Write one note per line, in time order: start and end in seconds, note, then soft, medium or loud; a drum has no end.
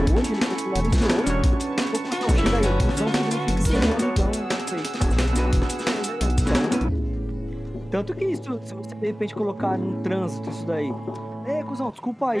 0.00 0.98 B3 medium
0.00 0.99 C#4 medium
0.00 1.00 E4 medium
0.00 1.00 A4 loud
0.00 1.40 A4 medium
0.00 1.40 G#5 medium
0.00 1.40 B5 medium
0.00 4.12 C#6 medium
0.00 high bongo medium
0.07 0.15 A1 loud
0.07 kick loud
0.07 closed hi-hat medium
0.16 snare soft
0.16 high bongo medium
0.24 closed hi-hat medium
0.24 shaker medium
0.33 snare soft
0.41 snare loud
0.41 closed hi-hat medium
0.50 snare medium
0.50 closed hi-hat soft
0.58 closed hi-hat medium
0.58 shaker medium
0.75 0.94 E1 medium
0.75 closed hi-hat medium
0.85 closed hi-hat soft
0.92 1.01 C#2 medium
0.92 kick loud
0.92 snare loud
0.92 closed hi-hat medium
0.92 shaker medium
0.97 1.24 B3 medium
0.97 snare loud
0.97 closed hi-hat medium
1.01 1.23 C#4 medium
1.01 1.25 E4 medium
1.01 1.25 G#4 loud
1.01 snare loud
1.01 closed hi-hat medium
1.01 shaker soft
1.10 snare loud
1.10 closed hi-hat medium
1.18 closed hi-hat soft
1.18 high bongo medium
1.24 1.42 E1 medium
1.24 2.26 C#4 loud
1.24 2.26 D4 medium
1.24 2.27 F#4 medium
1.24 snare soft
1.24 closed hi-hat medium
1.24 shaker medium
1.30 2.28 C#5 loud
1.44 1.52 B1 loud
1.44 4.14 B4 medium
1.44 4.14 A5 medium
1.44 kick loud
1.44 closed hi-hat medium
1.53 high bongo medium
1.60 closed hi-hat medium
1.60 shaker medium
1.78 snare loud
1.78 closed hi-hat loud
1.78 closed hi-hat medium
1.87 closed hi-hat soft
1.95 snare soft
1.95 closed hi-hat medium
1.95 shaker medium
2.04 snare soft
2.12 2.33 F#4 loud
2.12 snare soft
2.12 closed hi-hat medium
2.21 snare medium
2.21 closed hi-hat soft
2.27 2.39 B1 medium
2.27 2.37 C#4 medium
2.27 2.37 D4 medium
2.27 2.38 F#4 medium
2.27 2.38 A4 medium
2.27 kick loud
2.27 closed hi-hat medium
2.27 high bongo medium
2.27 shaker medium
2.38 2.62 F#1 medium
2.38 2.58 E4 loud
2.38 snare soft
2.38 shaker soft
2.46 snare loud
2.46 closed hi-hat medium
2.55 closed hi-hat soft
2.60 2.78 F#1 loud
2.60 3.72 D3 medium
2.60 3.71 C#4 loud
2.60 2.95 C#4 medium
2.60 3.73 F#4 medium
2.60 snare medium
2.60 closed hi-hat medium
2.60 shaker medium
2.66 3.74 B4 loud
2.72 high bongo soft
2.80 2.88 B1 loud
2.80 kick loud
2.80 closed hi-hat loud
2.80 closed hi-hat medium
2.89 snare soft
2.89 high bongo medium
2.97 3.04 C#4 medium
2.97 closed hi-hat medium
2.97 shaker medium
3.06 3.30 F#4 loud
3.06 snare soft
3.14 snare loud
3.14 closed hi-hat loud
3.14 closed hi-hat medium
3.23 snare medium
3.23 closed hi-hat soft
3.31 3.52 F#4 medium
3.31 closed hi-hat medium
3.31 shaker medium
3.48 3.73 F#1 medium
3.48 closed hi-hat medium
3.57 closed hi-hat soft
3.65 3.91 B4 medium
3.65 kick loud
3.65 closed hi-hat medium
3.65 open hi-hat medium
3.65 shaker medium
3.73 3.81 B1 loud
3.73 3.96 C#4 medium
3.73 3.97 D4 medium
3.73 3.98 F#4 medium
3.73 3.98 A4 loud
3.73 snare soft
3.73 shaker soft
3.82 3.90 D2 medium
3.82 snare loud
3.82 closed hi-hat medium
3.82 closed hi-hat loud
3.91 closed hi-hat soft
3.91 high bongo medium
3.96 4.98 B3 loud
3.96 4.00 D4 loud
3.96 5.00 F#4 loud
3.96 snare soft
3.96 closed hi-hat medium
3.96 shaker medium
4.02 5.01 C#5 loud
4.16 4.24 E1 loud
4.16 6.86 G#4 medium
4.16 6.86 F#5 medium
4.16 6.86 E6 medium
4.16 kick loud
4.16 closed hi-hat loud
4.16 closed hi-hat medium
4.26 high bongo soft
4.33 closed hi-hat medium
4.33 shaker medium
4.50 snare loud
4.50 closed hi-hat medium
4.59 closed hi-hat soft
4.67 snare soft
4.67 closed hi-hat medium
4.67 shaker medium
4.77 snare soft
4.85 snare soft
4.85 closed hi-hat loud
4.85 closed hi-hat medium
4.94 snare medium
4.94 closed hi-hat soft
5.00 5.12 E1 medium
5.00 5.10 B3 medium
5.00 5.10 D4 medium
5.00 5.11 F#4 medium
5.00 5.11 G#4 medium
5.00 kick loud
5.00 closed hi-hat medium
5.00 high bongo medium
5.00 shaker medium
5.11 5.34 B1 medium
5.11 snare soft
5.11 shaker soft
5.19 snare loud
5.19 closed hi-hat medium
5.28 closed hi-hat soft
5.33 5.51 B1 loud
5.33 6.43 B3 medium
5.33 6.44 D4 medium
5.33 6.45 F#4 medium
5.33 snare medium
5.33 closed hi-hat medium
5.33 shaker medium
5.39 6.46 B4 loud
5.44 high bongo soft
5.53 5.61 E1 loud
5.53 kick loud
5.53 closed hi-hat medium
5.62 snare soft
5.62 high bongo soft
5.70 closed hi-hat medium
5.70 shaker medium
5.79 snare soft
5.79 shaker soft
5.87 snare loud
5.87 closed hi-hat loud
5.87 closed hi-hat medium
5.96 snare medium
5.96 closed hi-hat soft
6.04 closed hi-hat medium
6.04 shaker medium
6.21 6.46 B1 medium
6.21 closed hi-hat loud
6.21 closed hi-hat medium
6.30 closed hi-hat soft
6.38 kick loud
6.38 closed hi-hat medium
6.38 open hi-hat medium
6.38 shaker medium
6.46 6.54 B1 loud
6.46 6.69 B3 medium
6.46 6.70 D4 medium
6.46 6.70 F#4 medium
6.46 6.71 G#4 loud
6.46 snare soft
6.46 snare medium
6.46 high bongo soft
6.46 shaker soft
6.55 snare loud
6.55 closed hi-hat loud
6.55 closed hi-hat medium
6.64 closed hi-hat soft
6.64 high bongo medium
6.71 6.86 B3 loud
6.71 6.88 C#4 medium
6.71 6.89 E4 loud
6.71 6.87 B4 loud
6.71 snare medium
6.71 closed hi-hat medium
6.71 shaker medium
6.81 6.88 B1 medium
6.81 closed hi-hat soft
6.86 9.58 A2 medium
6.86 11.90 A3 medium
6.86 9.59 B3 medium
6.86 9.60 C#4 medium
6.86 11.90 C#5 medium
6.86 11.90 G#5 medium
6.86 11.90 B5 medium
6.86 closed hi-hat medium
6.86 crash medium
6.86 sub drop medium
6.91 9.61 E4 medium
6.91 9.61 G#4 medium
6.98 high bongo soft
7.06 closed hi-hat medium
7.23 closed hi-hat medium
7.32 closed hi-hat soft
7.40 closed hi-hat medium
7.57 closed hi-hat medium
7.74 closed hi-hat medium
7.74 high bongo medium
7.74 shaker medium
7.83 shaker soft
7.91 closed hi-hat medium
8.08 closed hi-hat medium
8.08 shaker medium
8.17 high bongo soft
8.25 closed hi-hat medium
8.34 high bongo medium
8.42 closed hi-hat medium
8.42 shaker soft
8.59 closed hi-hat medium
8.69 closed hi-hat soft
8.77 closed hi-hat medium
8.77 shaker soft
8.94 closed hi-hat medium
9.03 closed hi-hat soft
9.11 closed hi-hat medium
9.11 shaker soft
9.20 shaker soft
9.28 closed hi-hat medium
9.36 high bongo medium
9.45 closed hi-hat medium
9.45 shaker soft
9.59 11.90 A2 medium
9.59 11.90 B3 medium
9.59 11.90 C#4 medium
9.59 closed hi-hat medium
9.63 11.90 E4 medium
9.63 11.90 G#4 medium
9.71 high bongo medium
9.79 closed hi-hat medium
9.79 shaker soft
9.96 closed hi-hat medium
10.05 closed hi-hat soft
10.13 closed hi-hat medium
10.13 shaker soft
10.30 closed hi-hat medium
10.39 closed hi-hat soft
10.47 closed hi-hat medium
10.47 high bongo medium
10.47 shaker soft
10.56 shaker soft
10.64 closed hi-hat medium
10.81 closed hi-hat medium
10.81 shaker medium
10.90 high bongo soft
10.98 closed hi-hat medium
11.07 high bongo medium
11.15 closed hi-hat medium
11.15 shaker soft
11.32 closed hi-hat medium
11.41 closed hi-hat soft
11.49 closed hi-hat medium
11.49 shaker medium
11.66 closed hi-hat medium
11.75 closed hi-hat soft
11.83 closed hi-hat medium
11.83 shaker soft